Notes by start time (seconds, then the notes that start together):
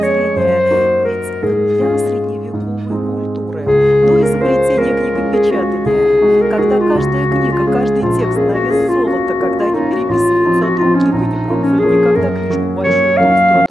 Already playing: F2 G#3 C#4 G#4
0.03 C#5
0.36 F#2 C5
0.71 A#3 D#4 F#4
1.05 A#4
1.43 G#2 G#4
1.81 G#3 C#4 F4
2.54 G#2
2.90 G#3 C4 D#4
3.66 C#2 G#4
4.02 G#3 C#4 F4
4.23 A#4
4.40 G#3 C#4 F4 C5
4.77 G#3 C#4 F4 A#4
5.15 G#3 C#4 F4
5.34 G#4
5.50 G#3 C#4 F4 F#4
5.85 C2 G#4
6.21 G#3 D#4 F#4
6.42 A#4
6.57 G#3 D#4 F#4 G#4
6.80 F4
6.95 C#2 F#4
7.31 G#3 C#4 F4
7.52 F4
7.66 G#3 C#4 F4 G#4
8.02 A#1 F4
8.21 F#4
8.35 A#3 C#4 F4 G#4
8.54 F#4
8.70 A#3 C#4 F4 G#4
8.89 F4
9.05 A#3 C#4 F4 F#4
9.40 A#3 C#4 F4
9.59 F4
9.74 A#3 C#4 D#4 F4
9.93 F#4
10.09 A1 F4
10.45 F3 C4 D#4
10.63 F#4
10.78 F3 C4 D#4 F4
10.95 C#4
11.12 A#1 D#4
11.49 F3 A#3 C#4
11.64 C#4
11.79 F3 G#4
11.83 A#3 C#4
12.16 F#2 A#4
12.50 F#3 A#3 C#4
12.84 F#3 A#3 C#4 C#5
13.17 F#3 A#3 C#4 F5
13.55 F#3 A#3 C#4